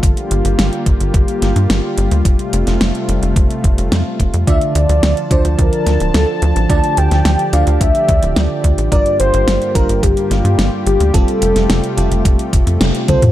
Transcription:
Already playing: analog synth pad D3 F4
0.03 analog synth bass G1, analog synth pad G3 A#3 G4, kick, closed hi-hat
0.17 closed hi-hat
0.31 analog synth bass G1, closed hi-hat
0.45 analog synth bass G1, closed hi-hat
0.59 analog synth bass G1, snare, closed hi-hat
0.73 closed hi-hat
0.86 analog synth bass G1, kick, closed hi-hat
1.00 analog synth bass G1, closed hi-hat
1.14 analog synth bass G1, kick, closed hi-hat
1.28 closed hi-hat
1.42 analog synth bass G1, snare, closed hi-hat
1.56 analog synth bass G2, closed hi-hat
1.70 analog synth bass G1, snare, closed hi-hat
1.98 analog synth bass G1, closed hi-hat
2.11 analog synth bass D2, closed hi-hat
2.25 analog synth bass F1, analog synth pad C3 A3, kick, closed hi-hat
2.39 closed hi-hat
2.53 analog synth bass F1, closed hi-hat
2.67 analog synth bass F1, snare, closed hi-hat
2.81 analog synth bass F1, snare, closed hi-hat
2.95 closed hi-hat
3.08 analog synth bass F1, closed hi-hat
3.22 analog synth bass F1, closed hi-hat
3.36 analog synth bass F1, kick, closed hi-hat
3.50 closed hi-hat
3.64 analog synth bass F1, kick, closed hi-hat
3.78 analog synth bass F1, closed hi-hat
3.92 analog synth bass F2, snare, closed hi-hat
4.20 analog synth bass F1, kick, closed hi-hat
4.34 analog synth bass F2, closed hi-hat
4.47 analog synth bass D2, analog synth pad D3 F3 A5, fm electric piano D3 A3 D4 F4 D5, soft synth lead E5, kick, closed hi-hat
4.61 closed hi-hat
4.75 analog synth bass D2, soft synth lead D5, closed hi-hat
4.89 analog synth bass D2, closed hi-hat
5.03 analog synth bass D2, snare, closed hi-hat
5.17 closed hi-hat
5.31 analog synth bass D2, fm electric piano D3 F3 D4 F4 D5, soft synth lead C5, kick, closed hi-hat
5.45 analog synth bass D2, closed hi-hat
5.58 analog synth bass D2, soft synth lead A#4, kick, closed hi-hat
5.73 closed hi-hat
5.86 analog synth bass D2, snare, closed hi-hat
6.00 analog synth bass D1, closed hi-hat
6.14 analog synth bass D2, soft synth lead A4, snare, closed hi-hat
6.42 analog synth bass D2, closed hi-hat
6.56 analog synth bass A1, closed hi-hat
6.70 analog synth bass D2, fm electric piano D3 A3 D4 F4 D5, analog synth pad G4, soft synth lead A5, kick, closed hi-hat
6.84 closed hi-hat
6.97 analog synth bass D2, soft synth lead G5, closed hi-hat
7.11 analog synth bass D2, snare, closed hi-hat
7.25 analog synth bass D2, snare, closed hi-hat
7.39 closed hi-hat
7.53 analog synth bass D2, fm electric piano D3 A3 D4 F4 D5, soft synth lead F5, closed hi-hat
7.67 analog synth bass D2, closed hi-hat
7.81 analog synth bass D2, soft synth lead E5, kick, closed hi-hat
7.95 closed hi-hat
8.09 analog synth bass D2, kick, closed hi-hat
8.23 analog synth bass D1, closed hi-hat
8.36 analog synth bass D2, soft synth lead D5, snare, closed hi-hat
8.64 analog synth bass D2, kick, closed hi-hat
8.78 analog synth bass A1, closed hi-hat
8.92 analog synth bass G1, fm electric piano G2 G3 D4 F4 A#4, analog synth pad G3 A#3 F4 G4, soft synth lead D5, kick, closed hi-hat
9.06 closed hi-hat
9.20 analog synth bass G1, soft synth lead C5, closed hi-hat
9.34 analog synth bass G1, closed hi-hat
9.47 analog synth bass G1, snare, closed hi-hat
9.62 closed hi-hat
9.75 analog synth bass G1, fm electric piano G2 G3 D4 F4 A#4, soft synth lead A#4, kick, closed hi-hat
9.89 analog synth bass G1, closed hi-hat
10.03 analog synth bass G1, soft synth lead G4, kick, closed hi-hat
10.17 closed hi-hat
10.31 analog synth bass G1, soft synth lead F4, snare, closed hi-hat
10.44 analog synth bass G2, closed hi-hat
10.58 analog synth bass G1, snare, closed hi-hat
10.86 analog synth bass G1, soft synth lead G4, closed hi-hat
11.00 analog synth bass D2, closed hi-hat
11.14 analog synth bass F1, analog synth pad C3 A3, fm electric piano G3 C4 F4 A4, soft synth lead A4, kick, closed hi-hat
11.28 closed hi-hat
11.42 analog synth bass F1, closed hi-hat
11.56 analog synth bass F1, snare, closed hi-hat
11.70 analog synth bass F1, snare, closed hi-hat
11.84 closed hi-hat
11.97 analog synth bass F1, fm electric piano G3 C4 F4 A4, closed hi-hat
12.11 analog synth bass F1, closed hi-hat
12.25 analog synth bass F1, kick, closed hi-hat
12.39 closed hi-hat
12.53 analog synth bass F1, kick, closed hi-hat
12.67 analog synth bass F2, closed hi-hat
12.81 analog synth bass F1, snare, closed hi-hat
12.95 closed hi-hat
13.08 analog synth bass C2, fm electric piano G3 C4 F4 A4, soft synth lead C5, kick, closed hi-hat, high tom
13.22 analog synth bass F2, closed hi-hat, mid tom

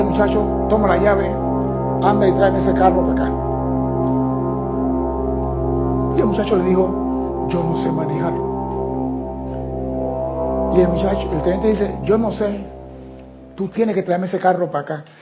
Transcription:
Already playing: synth drone C2 C3, ambient pad C4 F4 G4 G#4 E5
8.79 synth drone C2 C3, ambient pad G4
9.00 ambient pad B4
9.18 ambient pad C5
9.35 ambient pad E5

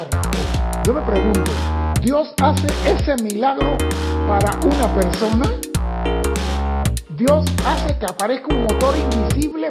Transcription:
0.12 analog synth bass F2, closed hi-hat
0.23 analog synth bass A#1, closed hi-hat
0.33 snare
0.43 kick
0.54 kick, snare
0.73 closed hi-hat
0.85 analog synth bass B1, kick, closed hi-hat
1.16 tine electric piano C#4 D#4 F#4 A#4
1.35 analog synth bass D#2, tine electric piano C#4 D#4 F#4 A#4, closed hi-hat
1.46 snare, closed hi-hat
1.96 fm bass B1, kick, closed hi-hat
2.07 closed hi-hat
2.38 fm bass F#2, closed hi-hat
2.57 snare, closed hi-hat
2.69 analog synth bass B1, snare, closed hi-hat
2.88 snare
2.99 kick
3.18 closed hi-hat
3.30 closed hi-hat
3.61 analog synth bass F#1, tine electric piano C#4 D#4 F#4 A#4
3.79 analog synth bass D#2, tine electric piano C#4 D#4 F#4 A#4, closed hi-hat
3.91 snare, closed hi-hat
4.41 fm bass B1, kick, closed hi-hat
4.47 closed hi-hat
4.52 analog synth bass B1, closed hi-hat
4.62 closed hi-hat
4.71 snare
4.83 closed hi-hat
5.02 closed hi-hat
5.14 snare, closed hi-hat
5.32 kick
5.44 kick, snare
5.63 closed hi-hat
5.75 analog synth bass A#1, kick, closed hi-hat
6.06 tine electric piano C#4 F4 G#4 A#4
6.24 analog synth bass C#2, tine electric piano C#4 F4 G#4 A#4, closed hi-hat
6.36 snare, closed hi-hat
6.85 fm bass A#1, kick, closed hi-hat
6.97 closed hi-hat
7.28 fm bass F2, closed hi-hat
7.47 snare, closed hi-hat
7.58 analog synth bass A#1, snare, closed hi-hat
7.77 snare
7.89 kick
8.08 closed hi-hat
8.20 closed hi-hat
8.50 analog synth bass G#1, tine electric piano C#4 F4 G#4 A#4
8.69 analog synth bass C#2, tine electric piano C#4 F4 G#4 A#4, closed hi-hat
8.81 snare, closed hi-hat
9.12 snare
9.30 fm bass A#1, kick, closed hi-hat
9.42 closed hi-hat

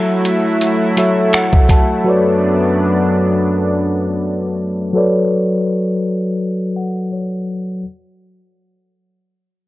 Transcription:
Already playing: tine electric piano F#3 F#4 A4 C#5 E5, analog synth pad F#3 A3 E4
0.25 closed hi-hat
0.61 closed hi-hat
0.97 tine electric piano F#3 F#4 A4 C#5 E5, closed hi-hat
1.33 tine electric piano F#5, finger snap, closed hi-hat
1.53 kick
1.69 tine electric piano A5, kick, closed hi-hat
2.04 analog synth pad F#2 B3 D4, tine electric piano F#3 F#4 A4 B4 C#5
2.09 tine electric piano D5
4.93 tine electric piano F#3 F#4 A4 B4 C#5
4.98 tine electric piano D5
6.76 tine electric piano F#5
7.12 tine electric piano C#5

